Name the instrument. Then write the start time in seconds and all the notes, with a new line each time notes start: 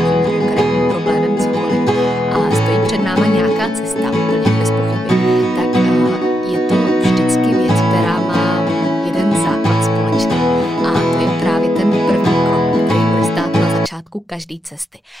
steel-string acoustic guitar
Already playing: E2 B2 E3 G#3 B3 G#4
0.24 E3 G#3 B3 G#4
0.40 E3 G#3 B3 G#4
0.56 E2 B2 E3 G#3 B3 G#4
0.89 E3 G#3 B3 G#4
1.06 E3 G#3 B3 G#4
1.37 E3 G#3 B3 G#4
1.53 E3 G#3 B3 G#4
1.69 E3 G#3 B3 G#4
1.86 E2 B2 E3 G#3 B3 G#4
2.35 E3 G#3 B3 G#4
2.51 A2 E3 A3 C#4 A4
2.83 E3 A3 C#4 A4
2.99 A3 C#4 A4
3.15 A2 E3 A3 C#4 A4
3.48 E3 A3 C#4 A4
3.64 A3 C#4 A4
3.96 A3 C#4 A4
4.12 E3 A3 C#4 A4
4.29 A3 C#4 A4
4.45 A2 E3 A3 C#4 A4
4.92 A3 C#4 A4
5.09 B2 F#3 B3 D#4 F#4
5.41 F#3 B3 D#4 F#4
5.57 B3 D#4 F#4
5.73 B2 F#3 B3 D#4 F#4
6.05 F#3 B3 D#4 F#4
6.21 B3 D#4 F#4
6.53 B3 D#4 F#4
6.70 F#3 B3 D#4 F#4
6.87 B3 D#4 F#4
7.03 B2 F#3 B3 D#4 F#4
7.52 B3 D#4 F#4
7.68 A2 E3 A3 C#4 E4
8.01 E3 A3 C#4 E4
8.17 A3 C#4 E4
8.33 A2 E3 A3 C#4 E4
8.67 E3 A3 C#4 E4
8.82 A3 C#4 E4
9.15 A3 C#4 E4
9.31 E3 A3 C#4 E4
9.47 A3 C#4 E4
9.64 A2 E3 A3 C#4 E4
10.12 A3 C#4 E4
10.30 E2 B2 E3 G#3 B3 E4
10.61 E3 G#3 B3 E4
10.78 E3 G#3 B3 E4
10.94 E2 B2 E3 G#3 B3 E4
11.27 E3 G#3 B3 E4
11.42 E3 G#3 B3 E4
11.75 E3 G#3 B3 E4
11.91 E3 G#3 B3 E4
12.07 E3 G#3 B3 E4
12.24 E2 B2 E3 G#3 B3 E4
12.73 E3 G#3 B3 E4
12.89 A2 E3 A3 C#4 E4
13.22 E3 A3 C#4 E4
13.38 A3 C#4 E4
13.54 A2 E3 A3 C#4 E4